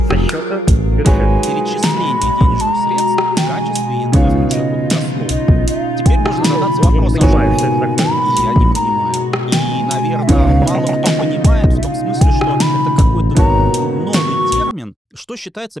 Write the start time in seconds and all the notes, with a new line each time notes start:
Already playing: F#3 C#4 F4 G#4 A#4 F5 G#5
0.10 F1, cross-stick
0.29 finger snap, closed hi-hat
0.67 A1, kick, closed hi-hat
1.04 G#1 B2 G#3 D#4 F#4 G#4 B4 C#5 G#5, kick, closed hi-hat
1.43 closed hi-hat
1.83 A#5, snare, closed hi-hat
1.95 B5
2.22 A#1, closed hi-hat
2.41 A#1, kick
2.60 A5, closed hi-hat
2.73 A#5
2.98 closed hi-hat
3.18 cross-stick
3.37 G#5, snare, closed hi-hat
3.75 closed hi-hat
4.12 C#2 C#3 B3 D#4 F4 C#5 F5, kick, closed hi-hat
4.51 D#5, closed hi-hat
4.90 snare, closed hi-hat
5.29 B1 D#5, closed hi-hat
5.48 B1, kick
5.68 F5, closed hi-hat
6.06 G#5, kick, closed hi-hat
6.26 cross-stick
6.44 B5, snare, closed hi-hat
6.83 A1, kick, closed hi-hat
7.19 G#1 G#2 D#3 G#3 A#3 B3 F#4 C#5 G#5, kick, closed hi-hat
7.59 closed hi-hat
7.98 B5, snare, closed hi-hat
8.37 A#1, closed hi-hat
8.56 A#1, kick
8.75 A#5, closed hi-hat
9.14 closed hi-hat
9.33 cross-stick
9.52 G#5, snare, closed hi-hat
9.91 closed hi-hat
10.22 E5
10.27 C#2 C#3 B3 D#4 F4 C#5 F5, kick, closed hi-hat
10.67 D#5, closed hi-hat
10.87 closed hi-hat
11.06 snare, closed hi-hat
11.44 B1 D#5, kick, closed hi-hat
11.64 B1, kick
11.77 E5
11.83 F5, closed hi-hat
12.21 G#5, kick, closed hi-hat
12.41 cross-stick
12.60 B5, snare, closed hi-hat
12.98 A1, kick, closed hi-hat
13.35 G#1 G#2 D#3 G#3 A#3 B3 F#4 C#5 A#5, kick, closed hi-hat
13.74 closed hi-hat
14.13 C#6, snare, closed hi-hat
14.52 A#1, closed hi-hat